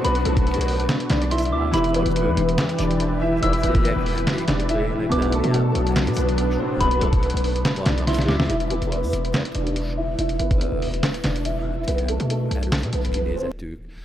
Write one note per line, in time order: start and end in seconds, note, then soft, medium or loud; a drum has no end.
0.00 1.79 B2 medium
0.00 1.69 B3 medium
0.00 1.70 B3 medium
0.00 1.70 D4 medium
0.00 1.70 F#4 loud
0.00 1.71 F#4 medium
0.04 0.25 B1 loud
0.04 0.24 B3 medium
0.04 0.24 B4 medium
0.04 1.27 B5 loud
0.04 closed hi-hat medium
0.15 closed hi-hat medium
0.25 0.57 B1 loud
0.25 0.46 A3 medium
0.25 0.45 A4 medium
0.25 closed hi-hat medium
0.37 kick loud
0.37 closed hi-hat medium
0.47 0.87 B3 medium
0.47 0.87 B4 medium
0.47 closed hi-hat soft
0.54 closed hi-hat medium
0.58 0.88 B1 loud
0.58 closed hi-hat medium
0.68 open hi-hat medium
0.80 closed hi-hat medium
0.89 snare loud
0.89 clap loud
0.89 closed hi-hat medium
1.00 closed hi-hat medium
1.10 1.54 B1 loud
1.10 1.30 D4 medium
1.10 1.30 D5 medium
1.10 snare loud
1.10 clap medium
1.10 closed hi-hat medium
1.22 closed hi-hat medium
1.31 1.51 E4 medium
1.31 1.51 E5 medium
1.31 1.51 C6 medium
1.31 closed hi-hat medium
1.38 closed hi-hat medium
1.45 closed hi-hat soft
1.52 1.72 D2 loud
1.52 1.73 E4 medium
1.52 1.72 E5 medium
1.52 1.72 D6 medium
1.71 2.05 E1 loud
1.71 5.17 E3 medium
1.71 5.08 E3 medium
1.71 5.07 E4 medium
1.71 5.08 E4 medium
1.71 1.94 E4 medium
1.71 5.08 G4 medium
1.71 5.08 B4 loud
1.71 1.93 E5 medium
1.71 3.39 B5 loud
1.71 closed hi-hat medium
1.77 5.09 B4 medium
1.84 closed hi-hat medium
1.94 2.15 B3 medium
1.94 2.14 B4 medium
1.94 closed hi-hat medium
2.06 2.29 E1 loud
2.06 closed hi-hat medium
2.16 2.56 B3 medium
2.16 2.56 B4 medium
2.16 closed hi-hat medium
2.27 2.36 E2 medium
2.37 2.57 E1 loud
2.37 closed hi-hat medium
2.49 closed hi-hat medium
2.58 snare loud
2.58 clap loud
2.58 closed hi-hat medium
2.69 closed hi-hat medium
2.79 3.40 E1 loud
2.79 3.19 D4 medium
2.79 3.19 D5 medium
2.79 closed hi-hat medium
2.91 closed hi-hat medium
3.00 closed hi-hat medium
3.21 3.41 E4 medium
3.21 3.41 E5 medium
3.43 3.63 E1 loud
3.43 3.63 E4 medium
3.43 3.62 E5 medium
3.43 5.08 E6 loud
3.43 closed hi-hat medium
3.53 closed hi-hat medium
3.63 3.95 G1 loud
3.63 3.84 B3 medium
3.63 3.83 B4 medium
3.63 closed hi-hat medium
3.75 kick loud
3.75 closed hi-hat medium
3.85 4.25 B3 medium
3.85 4.24 B4 medium
3.85 closed hi-hat medium
3.96 4.26 E1 loud
4.06 open hi-hat medium
4.18 closed hi-hat medium
4.27 snare loud
4.27 clap loud
4.27 closed hi-hat medium
4.38 closed hi-hat medium
4.48 5.09 E1 loud
4.48 4.68 D4 medium
4.48 4.68 D5 medium
4.48 snare loud
4.48 clap medium
4.48 closed hi-hat medium
4.60 closed hi-hat medium
4.69 4.90 E4 medium
4.69 4.89 E5 medium
4.69 closed hi-hat medium
4.91 5.11 E4 medium
4.91 5.10 E5 medium
5.09 5.43 B1 loud
5.09 8.55 B2 medium
5.09 8.46 F#3 medium
5.09 8.45 B3 medium
5.09 8.46 B3 medium
5.09 5.32 B3 medium
5.09 8.46 D4 loud
5.09 8.46 D4 medium
5.09 5.31 B4 medium
5.09 6.77 D6 loud
5.09 closed hi-hat medium
5.15 8.47 F#4 medium
5.22 closed hi-hat medium
5.32 5.53 A3 medium
5.32 5.53 A4 medium
5.32 closed hi-hat medium
5.44 5.74 B2 loud
5.44 closed hi-hat medium
5.54 5.94 A3 medium
5.54 5.94 A4 medium
5.54 closed hi-hat medium
5.75 6.09 B1 loud
5.75 closed hi-hat medium
5.87 closed hi-hat medium
5.96 snare loud
5.96 clap loud
5.96 closed hi-hat medium
6.07 6.17 B2 loud
6.07 closed hi-hat medium
6.17 6.58 B1 loud
6.17 6.58 B3 medium
6.17 6.57 B4 medium
6.17 closed hi-hat medium
6.29 closed hi-hat medium
6.38 closed hi-hat medium
6.59 6.80 C4 medium
6.59 6.79 C5 medium
6.80 7.01 B1 loud
6.80 7.01 B3 medium
6.80 7.00 B4 medium
6.80 8.03 B5 loud
6.80 closed hi-hat medium
6.91 closed hi-hat medium
7.01 7.33 B1 loud
7.01 7.22 A3 medium
7.01 7.21 A4 medium
7.01 closed hi-hat medium
7.13 kick loud
7.13 closed hi-hat medium
7.23 7.63 B3 medium
7.23 7.63 B4 medium
7.23 closed hi-hat soft
7.30 closed hi-hat medium
7.34 7.64 B1 loud
7.34 closed hi-hat medium
7.44 open hi-hat medium
7.56 closed hi-hat medium
7.65 snare loud
7.65 clap loud
7.65 closed hi-hat medium
7.76 closed hi-hat medium
7.86 8.30 B1 loud
7.86 8.07 D4 medium
7.86 8.06 D5 medium
7.86 snare loud
7.86 clap medium
7.86 closed hi-hat medium
7.98 closed hi-hat medium
8.07 8.27 E4 medium
8.07 8.27 E5 medium
8.07 8.27 C6 medium
8.07 snare medium
8.07 closed hi-hat medium
8.14 closed hi-hat medium
8.19 snare medium
8.19 closed hi-hat soft
8.28 8.49 D2 loud
8.28 8.49 E4 medium
8.28 8.48 E5 medium
8.28 8.49 D6 medium
8.28 snare medium
8.40 snare loud
8.50 8.81 E1 loud
8.50 8.70 E4 medium
8.50 8.69 E5 medium
8.50 closed hi-hat medium
8.60 closed hi-hat soft
8.70 8.91 B3 medium
8.70 8.90 B4 medium
8.70 closed hi-hat medium
8.82 9.05 E1 loud
8.82 closed hi-hat medium
8.92 9.32 B3 medium
8.92 9.32 B4 medium
8.92 closed hi-hat medium
9.03 9.12 E2 loud
9.13 9.33 E1 loud
9.13 closed hi-hat medium
9.25 closed hi-hat medium
9.34 snare loud
9.34 clap loud
9.34 closed hi-hat medium
9.45 closed hi-hat medium
9.55 10.16 E1 loud
9.55 9.95 D4 medium
9.55 9.95 D5 medium
9.55 closed hi-hat medium
9.67 closed hi-hat medium
9.76 closed hi-hat medium
9.97 10.17 E4 medium
9.97 10.17 E5 medium
10.19 10.39 E1 loud
10.19 10.39 E4 medium
10.19 10.38 E5 medium
10.19 closed hi-hat medium
10.29 closed hi-hat medium
10.39 10.71 G1 loud
10.39 10.60 B3 medium
10.39 10.59 B4 medium
10.39 closed hi-hat medium
10.51 kick medium
10.51 closed hi-hat medium
10.61 11.01 B3 medium
10.61 11.00 B4 medium
10.61 closed hi-hat medium
10.72 11.02 E1 loud
10.82 open hi-hat medium
10.94 closed hi-hat medium
11.03 snare loud
11.03 clap loud
11.03 closed hi-hat medium
11.14 closed hi-hat medium
11.24 11.85 E1 loud
11.24 11.44 D4 medium
11.24 11.44 D5 medium
11.24 snare medium
11.24 clap medium
11.24 closed hi-hat medium
11.36 closed hi-hat medium
11.45 11.66 E4 medium
11.45 11.65 E5 medium
11.45 closed hi-hat medium
11.67 11.87 E4 medium
11.67 11.87 E5 medium
11.87 12.19 B1 loud
11.87 12.08 B3 medium
11.87 12.07 B4 medium
11.87 closed hi-hat medium
11.98 closed hi-hat medium
12.08 12.29 A3 medium
12.08 12.29 A4 medium
12.08 closed hi-hat medium
12.20 12.50 B2 loud
12.20 closed hi-hat medium
12.30 12.70 A3 medium
12.30 12.70 A4 medium
12.30 closed hi-hat medium
12.51 12.85 B1 loud
12.51 closed hi-hat medium
12.63 closed hi-hat medium
12.72 snare loud
12.72 clap loud
12.72 closed hi-hat medium
12.83 12.93 B2 loud
12.83 closed hi-hat medium
12.93 13.34 B1 loud
12.93 13.34 B3 medium
12.93 13.33 B4 medium
12.93 closed hi-hat medium
13.05 closed hi-hat medium
13.14 closed hi-hat medium
13.36 13.52 C4 medium
13.36 13.52 C5 medium